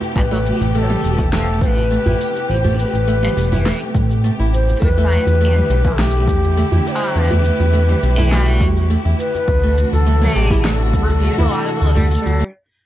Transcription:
Already playing: C3 A3 B3 E4 G4
0.02 djembe slap, djembe tone, shaker
0.16 A1 B4, kick, djembe tone, shaker
0.31 A3, djembe tone
0.46 shaker
0.60 A1, djembe tone, shaker
0.74 A3 B4, shaker
0.78 A4
0.90 G3, mid tom
1.04 E1 G3, shaker
1.18 E4, kick, mid tom, djembe slap, shaker
1.32 A3 A4, snare, shaker
1.61 A1 C5, kick, shaker
1.66 B4
1.77 djembe tone, shaker
1.91 A3, shaker
2.06 A1 E4, djembe bass
2.21 shaker
2.36 shaker
2.49 A1 C5, djembe tone, shaker
2.64 A3, djembe tone, djembe bass
2.78 B4, djembe slap, shaker
2.93 A1, djembe tone, shaker
3.08 A3, shaker
3.23 G3, mid tom
3.37 E1 G3, shaker
3.52 E4, mid tom, djembe slap, djembe bass, shaker
3.66 A3, snare, shaker
3.95 A2, kick, mid tom, djembe slap, shaker
4.11 shaker
4.24 A3, shaker
4.39 A1 E4, djembe slap
4.53 C5, djembe tone, shaker
4.69 djembe slap, djembe tone, shaker
4.82 E2 D3 E4 G4 B4, kick, djembe tone, shaker
4.98 A3, djembe tone
5.12 shaker
5.27 E2, djembe tone, shaker
5.41 A3, shaker
5.56 G3, mid tom
5.69 B1 G3, shaker
5.85 E4, kick, mid tom, djembe slap, shaker
5.99 A3 G4, snare, shaker
6.28 E2, kick, shaker
6.44 djembe tone, shaker
6.57 A3, shaker
6.72 E2 E4, djembe bass
6.87 D5, shaker
6.92 C5
7.02 shaker
7.15 E2 B4, djembe tone, shaker
7.31 A3, djembe tone, djembe bass
7.45 djembe slap, shaker
7.60 E2, djembe tone, shaker
7.73 A3, shaker
7.89 G3, mid tom
8.03 B1 G3, shaker
8.18 E4, mid tom, djembe slap, djembe bass, shaker
8.32 A3 F#4, snare, shaker
8.61 E2, kick, mid tom, shaker
8.77 shaker
8.90 A3, shaker
9.05 E2 E4, djembe slap
9.19 B4, djembe tone, shaker
9.35 djembe slap, djembe tone, shaker
9.48 D2 C3 E3 D4 F#4, kick, djembe tone, shaker
9.63 A3, djembe tone
9.78 shaker
9.92 D2 A4, djembe tone, shaker
10.06 A3, shaker
10.22 F#3, mid tom
10.35 A1 F#3 G4, shaker
10.51 E4, kick, mid tom, djembe slap, shaker
10.64 A3 A4, snare, shaker
10.93 D2, kick, shaker
11.09 djembe tone, shaker
11.23 A3, shaker
11.38 D2 E4, djembe bass
11.53 shaker
11.68 shaker
11.81 D2, djembe tone, shaker
11.96 A3, djembe tone, djembe bass
12.11 djembe slap, shaker
12.26 D2, djembe tone, shaker
12.40 A3, shaker

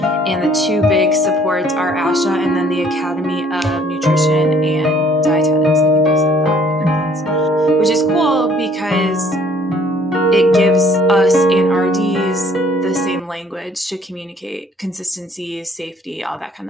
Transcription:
Already playing: A#3 C4 D#4 C5
0.02 G#3 F5
0.43 D#4
0.83 G#3 D#5
1.24 G#4
1.64 C#4 C#5
2.04 F4
2.45 C#4
2.84 G#4
3.24 C#4
3.64 C#5
4.03 D#3 C5
4.44 C4
4.84 D#3 D#5
5.25 D#4
5.64 D#3 D#5
6.05 G4 C#5
6.46 G#3 C5
6.86 C4 G#4
7.26 G#3 A#4
7.68 D#4
8.09 G#3 G#4
8.50 G#4
8.90 F#3 C#5
9.31 C#4
9.71 F#3
10.12 F#4 A#4
10.53 F#3 D#5
10.94 A#4
11.34 C#4 C#5
11.74 F#4
12.15 C#4 B4
12.55 B4
12.95 C#4

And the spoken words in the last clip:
And the two big supports are ASHA and then the Academy of Nutrition and Dietetics. I think I said that. I think mm-hmm. that's, which is cool because it gives us and RDs the same language to communicate consistency, safety, all that kind